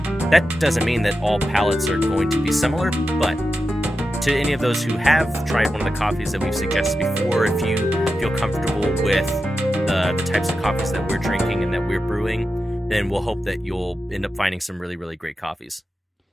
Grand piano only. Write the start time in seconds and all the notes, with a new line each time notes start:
0.05 G3 G4
0.21 A#2 A#3
0.36 D3 D4
0.66 E3 E4
0.96 F3 F4
1.26 G3 G4
1.57 D4 D5
1.72 D3 D4
2.02 A3 A4
2.17 F#3 F#4
2.47 A3 A4
2.62 D3 D4
2.78 F#3 F#4
3.08 A#3 A#4
3.38 F#3 F#4
3.68 G#3 G#4
3.99 A#3 A#4
4.14 A#2 A#3
4.44 F3 F4
4.59 D3 D4
4.89 F3 F4
5.05 A#2 A#3
5.20 F3 F4
5.50 G#3 G#4
5.80 D#3 D#4
6.11 F3 F4
6.41 C4 C5
6.56 C3 C4 C5
6.71 D#3 D#4 G4
7.01 C3 C4 C5
7.31 D#3 D#4 G4
7.62 C3 C4 C5
7.92 D#3 D#4 F4
8.23 C3 C4 C5
8.53 D#3 D#4 F4
8.83 C3 C4 C5
8.98 C3 C4 C5
9.13 D#3 D#4 G4
9.44 C3 C4 C5
9.74 D#3 D#4 G4
10.04 C3 C4 C5
10.34 D#3 D#4 F4
10.64 C3 C4 C5
10.95 D#3 D#4 F4
11.25 A#2 A#3 A#4
11.39 A#3 F4 A4 A#4 C5 D5